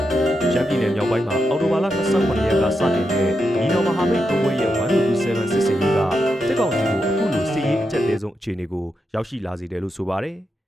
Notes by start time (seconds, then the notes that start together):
Already playing: D4
0.10 D#2 C4 G5
0.26 F5
0.41 F2 A#3 D#5
0.56 D5
0.70 G2 C4
1.01 A#2 D4
1.30 C3 D#4 C5
1.60 G2
1.91 G2 D4 A#4
2.06 G2 C4
2.21 D2 A#3
2.36 A3
2.50 D#2 G3 G5
2.80 F2 A3
2.94 A#3
3.09 G2 C4 D#5
3.39 A#2
3.55 A2
3.69 G2 D4 A#4
3.85 C4
3.99 F2 A#3
4.14 A3
4.29 G2 C5
4.44 D5
4.58 A2 F5
4.74 D#5
4.89 A#2 G3 D5
5.20 C5
5.35 A#4
5.51 G2 A#3 G4
5.66 C4
5.81 D3 G3 A4
6.11 C3 A3 A#4
6.26 C5
6.41 A#2 A#3 D5
6.57 D#5
6.71 A2 C4 F5
6.79 G5
6.86 F5
7.02 G2 D#4
7.18 D4
7.32 D#3 D#4 G5
7.48 D3
7.63 A2
7.94 A#2 G4